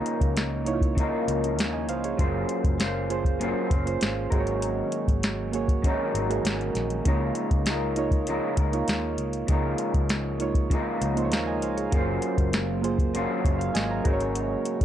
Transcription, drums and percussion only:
0.06 closed hi-hat
0.21 kick, closed hi-hat
0.37 snare, closed hi-hat
0.66 closed hi-hat
0.81 kick, closed hi-hat
0.97 kick, closed hi-hat
1.28 closed hi-hat
1.44 closed hi-hat
1.59 snare, closed hi-hat
1.89 closed hi-hat
2.04 closed hi-hat
2.19 kick, closed hi-hat
2.49 closed hi-hat
2.64 kick, closed hi-hat
2.80 snare, closed hi-hat
3.10 closed hi-hat
3.25 kick, closed hi-hat
3.41 closed hi-hat
3.71 kick, closed hi-hat
3.87 closed hi-hat
4.01 snare, closed hi-hat
4.32 kick, closed hi-hat
4.47 closed hi-hat
4.62 closed hi-hat
4.92 closed hi-hat
5.08 kick, closed hi-hat
5.23 snare, closed hi-hat
5.53 closed hi-hat
5.68 kick, closed hi-hat
5.84 kick, closed hi-hat
6.15 closed hi-hat
6.31 closed hi-hat
6.45 snare, closed hi-hat
6.61 closed hi-hat
6.75 snare, closed hi-hat
6.90 closed hi-hat
7.05 kick, closed hi-hat
7.35 closed hi-hat
7.51 kick, closed hi-hat
7.66 snare, closed hi-hat
7.96 closed hi-hat
8.11 kick, closed hi-hat
8.27 closed hi-hat
8.57 kick, closed hi-hat
8.73 closed hi-hat
8.88 snare, closed hi-hat
9.18 closed hi-hat
9.33 closed hi-hat
9.48 kick, closed hi-hat
9.78 closed hi-hat
9.94 kick, closed hi-hat
10.09 snare, closed hi-hat
10.40 closed hi-hat
10.55 kick, closed hi-hat
10.70 kick, closed hi-hat
11.02 closed hi-hat
11.17 closed hi-hat
11.32 snare, closed hi-hat
11.62 closed hi-hat
11.78 closed hi-hat
11.92 kick, closed hi-hat
12.22 closed hi-hat
12.38 kick, closed hi-hat
12.53 snare, closed hi-hat
12.84 closed hi-hat
12.99 kick, closed hi-hat
13.15 closed hi-hat
13.45 kick, closed hi-hat
13.61 closed hi-hat
13.75 snare, closed hi-hat
14.05 kick, closed hi-hat
14.20 closed hi-hat
14.35 closed hi-hat
14.65 closed hi-hat

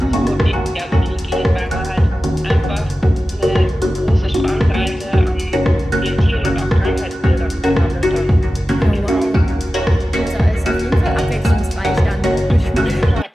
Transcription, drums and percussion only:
0.00 closed hi-hat
0.13 closed hi-hat
0.27 cross-stick, closed hi-hat
0.40 kick, cross-stick
0.53 closed hi-hat
0.66 closed hi-hat
0.79 closed hi-hat
0.92 kick
1.06 closed hi-hat
1.19 closed hi-hat
1.32 closed hi-hat
1.45 kick, cross-stick
1.58 closed hi-hat
1.71 closed hi-hat
1.85 closed hi-hat
1.97 kick, cross-stick
2.24 closed hi-hat
2.37 closed hi-hat
2.50 kick, cross-stick
2.64 closed hi-hat
2.76 closed hi-hat
2.90 closed hi-hat
3.03 kick
3.16 closed hi-hat
3.29 closed hi-hat
3.43 closed hi-hat
3.55 kick, cross-stick
3.69 closed hi-hat
3.82 closed hi-hat
3.95 closed hi-hat
4.08 kick
4.34 closed hi-hat
4.48 closed hi-hat
4.61 kick, cross-stick
4.74 closed hi-hat
4.87 closed hi-hat
5.00 closed hi-hat
5.13 kick
5.27 closed hi-hat
5.40 closed hi-hat
5.53 closed hi-hat
5.66 kick, cross-stick
5.79 closed hi-hat
5.92 closed hi-hat
6.06 closed hi-hat
6.18 kick, cross-stick
6.45 closed hi-hat
6.58 closed hi-hat
6.71 kick, cross-stick
6.85 closed hi-hat
6.97 closed hi-hat
7.11 closed hi-hat
7.24 kick
7.37 closed hi-hat
7.50 closed hi-hat
7.64 closed hi-hat
7.76 kick, cross-stick
7.90 closed hi-hat
8.03 closed hi-hat
8.16 closed hi-hat
8.29 kick
8.43 closed hi-hat
8.55 closed hi-hat
8.69 closed hi-hat
8.82 kick, cross-stick
8.95 closed hi-hat
9.08 closed hi-hat
9.22 closed hi-hat
9.34 kick
9.48 closed hi-hat
9.61 closed hi-hat
9.74 closed hi-hat
9.87 kick, cross-stick
10.00 closed hi-hat
10.13 closed hi-hat
10.27 closed hi-hat
10.40 kick, cross-stick
10.66 closed hi-hat
10.79 closed hi-hat
10.92 kick, cross-stick
11.06 closed hi-hat
11.19 closed hi-hat
11.32 closed hi-hat
11.45 kick
11.58 closed hi-hat
11.71 closed hi-hat
11.85 closed hi-hat
11.97 kick, cross-stick
12.11 closed hi-hat
12.24 closed hi-hat
12.37 closed hi-hat
12.50 kick
12.76 closed hi-hat
12.90 closed hi-hat
13.03 kick, cross-stick
13.16 closed hi-hat

